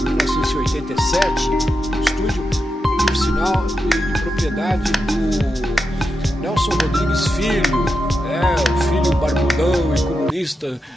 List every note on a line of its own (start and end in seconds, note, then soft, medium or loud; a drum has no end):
0.00 0.74 F1 loud
0.00 10.30 G3 medium
0.00 0.71 C4 medium
0.00 0.73 D#4 medium
0.00 2.92 F4 medium
0.00 5.40 G4 medium
0.00 10.30 G4 medium
0.06 cross-stick soft
0.20 finger snap loud
0.20 shaker medium
0.29 0.66 C6 medium
0.43 kick medium
0.43 cross-stick medium
0.43 shaker soft
0.66 kick loud
0.66 shaker medium
0.98 1.67 D#1 loud
0.98 1.64 A#5 loud
0.98 kick loud
1.13 cross-stick soft
1.13 shaker medium
1.22 finger snap loud
1.37 cross-stick medium
1.37 shaker soft
1.53 2.50 D#4 medium
1.60 shaker medium
1.68 2.60 F1 loud
1.68 kick loud
1.83 shaker soft
1.93 cross-stick soft
2.07 finger snap loud
2.07 shaker medium
2.29 kick medium
2.29 cross-stick medium
2.29 shaker soft
2.52 kick loud
2.52 shaker medium
2.84 2.94 C6 medium
2.84 kick loud
2.92 3.90 F4 medium
2.98 3.33 C2 loud
2.98 3.92 G#3 medium
2.98 3.04 C6 medium
2.98 cross-stick soft
2.98 shaker medium
3.08 finger snap loud
3.21 3.46 F6 medium
3.21 shaker soft
3.31 3.44 D#1 medium
3.46 shaker medium
3.54 4.46 F1 loud
3.54 kick loud
3.68 shaker soft
3.78 cross-stick soft
3.92 3.99 G#6 medium
3.92 finger snap loud
3.92 shaker medium
4.02 4.67 G#6 medium
4.15 kick medium
4.15 cross-stick medium
4.15 shaker soft
4.38 kick loud
4.38 shaker medium
4.52 5.50 G#3 medium
4.70 5.39 D#1 loud
4.70 kick loud
4.86 cross-stick soft
4.86 shaker medium
4.94 finger snap loud
5.09 cross-stick medium
5.09 shaker soft
5.32 shaker medium
5.41 6.32 D#1 loud
5.41 9.13 D#3 medium
5.41 kick loud
5.55 shaker soft
5.62 10.30 C#4 medium
5.62 cross-stick soft
5.78 finger snap loud
5.78 shaker medium
5.85 10.30 F4 medium
6.01 kick medium
6.01 cross-stick medium
6.01 shaker soft
6.24 kick loud
6.24 shaker medium
6.49 10.30 D#5 medium
6.56 6.66 C6 medium
6.56 kick loud
6.71 7.04 A#1 loud
6.71 6.77 C6 medium
6.71 cross-stick soft
6.71 shaker medium
6.80 finger snap loud
6.94 7.18 F6 medium
6.94 shaker soft
7.03 7.16 C#2 medium
7.18 shaker medium
7.26 8.18 D#1 loud
7.26 kick loud
7.41 shaker soft
7.50 cross-stick soft
7.64 finger snap loud
7.64 shaker medium
7.73 8.10 C6 medium
7.87 kick medium
7.87 cross-stick medium
7.87 shaker soft
8.10 kick loud
8.10 shaker medium
8.42 9.11 C#2 medium
8.42 9.09 A#5 loud
8.42 kick loud
8.57 cross-stick soft
8.57 shaker medium
8.66 finger snap loud
8.81 cross-stick medium
8.81 shaker soft
9.04 9.33 C#5 medium
9.04 shaker medium
9.12 10.04 C#2 loud
9.12 10.30 C#3 medium
9.12 kick loud
9.28 shaker soft
9.36 cross-stick soft
9.50 finger snap loud
9.50 shaker medium
9.73 kick medium
9.73 cross-stick medium
9.73 shaker soft
9.96 10.30 A#4 medium
9.96 kick loud
9.96 shaker medium